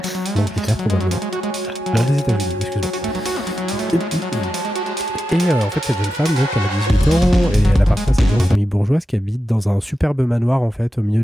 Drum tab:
CC |----------------|----------------|----------------|----------------|
HH |xxooxxoxxxoxxxox|xxoxxxoxxxooxxox|xxooxxoxxxoxxxox|xxoxxxoxxxoo----|
SD |----------------|----------------|----------------|----------------|
BD |----------------|----------------|----------------|----------------|

CC |x---------------|
HH |xxooxxoxxxoxxxox|
SD |----o-------o---|
BD |o---o---o---o---|